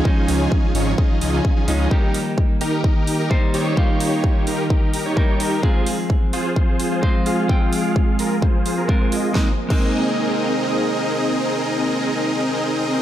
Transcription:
<<
  \new Staff \with { instrumentName = "Supersaw synth" } { \time 4/4 \key aes \major \tempo 4 = 129 <des' ees' f' aes' aes''>4. <des' ees' f' aes' des''>16 r16 <des' ees' f' aes' ees''>8 <des' ees' f' aes' ees''>16 <des' ees' f' aes' aes''>8 <des' ees' f' aes' aes''>16 <des' ees' f' aes' ees''>8 | <ees' g' bes'>8 r4 <ees' g' bes'>8 <ees' g' bes'>8. <ees' g' bes'>16 r8 <ees' g' des''>8~ | <ees' g' des''>4. <ees' g' bes'>16 r16 <ees' g' bes'>8 <ees' g' bes'>16 <ees' g' des''>8 <ees' g' des''>16 <ees' g' bes'>8 | <f' aes' c''>8 r4 <f' aes' c''>8 <f' aes' c''>8. <f' aes' c''>16 r8 <f' aes' f''>8~ |
<f' aes' f''>4. <f' aes' bes'>16 r16 <f' aes' c''>8 <f' aes' c''>16 <f' aes' bes'>8 <f' aes' c''>16 <f' aes' ees''>8 | <c' ees' aes' bes' ees''>16 r8 <c' ees' aes' bes' ees''>2.~ <c' ees' aes' bes' ees''>16~ | <c' ees' aes' bes' ees''>1 | }
  \new Staff \with { instrumentName = "Clean electric guitar" } { \time 4/4 \key aes \major <f aes des' ees'>2. r8 <f aes des' ees'>8 | <g bes ees' g'>2. <g bes ees' c''>4 | <g bes ees' f'>2. <g bes ees' bes'>4 | <aes c' f' aes'>2. <aes c' f' c''>4 |
<aes c' f' g''>2. <aes c' f' bes'>4 | <aes bes c' ees'>16 r8 <aes bes c' ees'>2.~ <aes bes c' ees'>16~ | <aes bes c' ees'>1 | }
  \new Staff \with { instrumentName = "Analog synth pad" } { \time 4/4 \key aes \major <f des' f'>1 | <ees bes g'>1~ | <ees bes g'>1 | <f aes c'>1~ |
<f aes c'>1 | <bes c' aes'>1~ | <bes c' aes'>1 | }
  \new Staff \with { instrumentName = "Detuned saw bass" } { \clef bass \time 4/4 \key aes \major r8 des,8 r8 aes,,8 r8 des,8 r8 des,8 | r1 | r1 | r1 |
r1 | r1 | r1 | }
  \new DrumStaff \with { instrumentName = "Drums" } \drummode { \time 4/4 bd8 hho8 bd8 hho8 bd8 hho8 bd8 hho8 | bd8 hho8 bd8 hho8 bd8 hho8 bd8 hho8 | bd8 hho8 bd8 hho8 bd8 hho8 bd8 hho8 | bd8 hho8 bd8 hho8 bd8 hho8 bd8 hho8 |
bd8 hho8 bd8 hho8 bd8 hho8 bd8 hho8 | <bd sn>8. <cymc bd>16 r4 r4 r4 | r4 r4 r4 r4 | }
>>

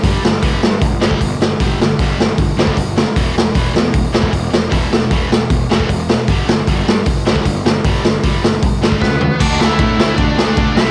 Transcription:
<<
  \new Staff \with { instrumentName = "Lead electric guitar" } { \time 4/4 \key g \major \tempo 4 = 154 r1 | r1 | r1 | r1 |
r1 | r2. <b b'>4 | <d' d''>8 <e' e''>4. <d' d''>8. <d' d''>8. <e' e''>8 | }
  \new Staff \with { instrumentName = "Distorted electric guitar" } { \clef bass \time 4/4 \key g \major <g, d g>8 <g, d>8 <g, d g>8 <g, d>8 <g, d>8 <g, d g>8 <g, d>8 <g, d>8 | <g, d g>8 <g, d>8 <g, d g>8 <g, d>8 <g, d>8 <g, d g>8 <g, d>8 <g, d>8 | <e, b, e>8 <e, b,>8 <e, b, e>8 <e, b,>8 <e, b,>8 <e, b, e>8 <e, b,>8 <e, b,>8 | <e, b, e>8 <e, b,>8 <e, b, e>8 <e, b,>8 <e, b,>8 <e, b, e>8 <e, b,>8 <e, b,>8 |
<g, d g>8 <g, d>8 <g, d g>8 <g, d>8 <g, d>8 <g, d g>8 <g, d>8 <g, d>8 | <g, d g>8 <g, d>8 <g, d g>8 <g, d>8 <g, d>8 <g, d g>8 <g, d>8 <g, d>8 | <d a d'>8 <d a d'>8 <d a d'>8 <d a d'>8 <d a d'>8 <d a d'>8 <d a d'>8 <c g c'>8 | }
  \new Staff \with { instrumentName = "Picked electric bass" } { \clef bass \time 4/4 \key g \major g,,8 g,,8 g,,8 g,8 g,,8 g,,8 g,,8 g,,8 | g,,8 g,,8 g,,8 g,,8 g,,8 g,,8 g,,4 | e,,8 e,,8 e,,8 e,8 e,,8 e,,8 e,,8 e,,8 | e,,8 e,,8 e,,8 e,,8 e,,8 e,,8 e,,4 |
g,,8 g,,8 g,,8 g,8 g,,8 g,,8 g,,8 g,,8 | g,,8 g,,8 g,,8 g,,8 g,,8 g,,8 cis,4 | d,8 d,8 a,8 d,8 d,8 d,8 d,8 c,8 | }
  \new DrumStaff \with { instrumentName = "Drums" } \drummode { \time 4/4 <hho bd>8 sn8 <hho bd>8 sn8 <hho bd>8 sn16 bd16 <hho bd>8 sn8 | <hho bd>8 sn8 <hho bd>8 sn8 <hho bd>8 sn16 bd16 <hho bd>8 sn8 | <hho bd>8 sn8 <hho bd>8 sn8 <hho bd>8 sn16 bd16 <hho bd>8 sn8 | <hho bd>8 sn8 <hho bd>8 sn8 <hho bd>8 sn16 bd16 <hho bd>8 sn8 |
<hho bd>8 sn8 <hho bd>8 sn8 <hho bd>8 sn16 bd16 <hho bd>8 sn8 | <hho bd>8 sn8 <hho bd>8 sn8 <hho bd>8 sn16 bd16 <bd sn>8 tomfh8 | <cymc bd>8 sn8 <bd cymr>8 sn8 <bd cymr>8 sn8 <bd cymr>8 sn8 | }
>>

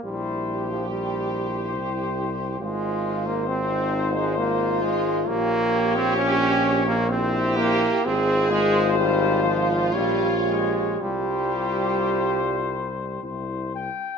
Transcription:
<<
  \new Staff \with { instrumentName = "Flugelhorn" } { \time 3/4 \key f \minor \tempo 4 = 65 c''4 c''2 | c''2. | des''2 c''4 | c''2 des''4 |
c''2 c''8 g''8 | }
  \new Staff \with { instrumentName = "French horn section" } { \time 3/4 \key f \minor g'2. | f'4 ees'4 f'4 | g'2 g'4 | aes'4 f'2 |
g'2~ g'8 r8 | }
  \new Staff \with { instrumentName = "Euphonium" } { \time 3/4 \key f \minor e'4 e'2 | f'2.~ | f'2 e'4 | f'2 g'4 |
f'2 e'8 r8 | }
  \new Staff \with { instrumentName = "Trombone" } { \clef bass \time 3/4 \key f \minor g8. f16 g4 r4 | aes8. bes16 c'8. aes16 bes8 aes8 | bes8. c'16 des'8. bes16 c'8 bes8 | c'8 aes8 g8 f8 g8 aes8 |
g2~ g8 r8 | }
  \new Staff \with { instrumentName = "Tuba" } { \clef bass \time 3/4 \key f \minor bes,,2 c,4 | aes,,2. | bes,,2. | aes,,2 bes,,4 |
c,2 c,8 r8 | }
>>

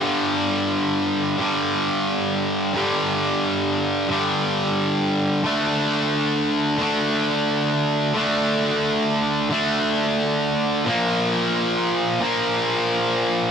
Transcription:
\new Staff \with { instrumentName = "Distorted electric guitar" } { \clef bass \time 4/4 \key g \minor \tempo 4 = 89 <g, d g>2 <g, d g>2 | <g, d g>2 <g, d g>2 | <d a d'>2 <d a d'>2 | <d a d'>2 <d a d'>2 |
<bes, f bes>2 <bes, f bes>2 | }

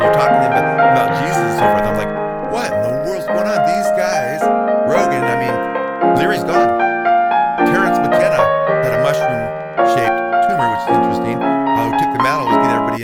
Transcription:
<<
  \new Staff \with { instrumentName = "Grand piano" } { \time 3/4 \key aes \major \tempo 4 = 111 << { ees''8 f''8 g''8 f''4 g''8 | aes''2 ees''4 | ees''8 f''8 ees''8 g''8 f''8 ees''8 | c''8 bes'8 c''8 c''8 f''8. r16 |
f''8 g''8 f''8 aes''8 g''8 f''8 | ees''8 des''8 ees''8 ees''8 g''8. r16 | f''8 g''8 f''8 bes''8 aes''8 r8 | aes''8 bes''8 aes''8 c'''8 bes''8 r8 | } \\ { <aes' c''>4. bes'4. | <c'' ees''>2 r4 | c''4. r4. | f'4. r4. |
d''4. r4. | c''4 g'4. r8 | des''4. r4. | fes''4. r4. | } >> }
  \new Staff \with { instrumentName = "Grand piano" } { \clef bass \time 3/4 \key aes \major ees,8 c8 ees8 c'8 ees,8 bes,8 | aes,8 ees8 aes8 c'4. | aes,2 <aes bes c'>4 | des,2 <f aes des'>4 |
bes,2 <f bes d'>4 | ees,4 ees,2 | bes,2 <f bes des'>4 | des2 <aes des' fes'>4 | }
>>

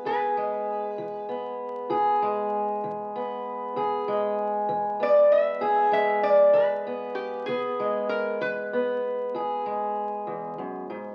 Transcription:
<<
  \new Staff \with { instrumentName = "Resonator guitar played with a steel bar" } { \time 12/8 \key e \major \tempo 4. = 64 b'2 r1 | r2 d''8 e''4 e''8 d''8 b'4 g'8 | gis'4 ais'8 b'4 r2. r8 | }
  \new Staff \with { instrumentName = "Steel-string acoustic guitar" } { \clef bass \time 12/8 \key e \major << { <b gis'>8 gis4. b4 gis'8 gis4. b4 | gis'8 gis4. b4 gis'8 gis4. b4 | b8 gis4. b4 gis'8 gis2~ gis8 | } \\ { e,4 r8 e4 r8 e,4 r8 e4 r8 | e,4 r8 e4 r8 e,4 r8 e4 r8 | e,4 r8 e4 r8 e,4 r8 e,8 fis,8 gis,8 | } >> }
>>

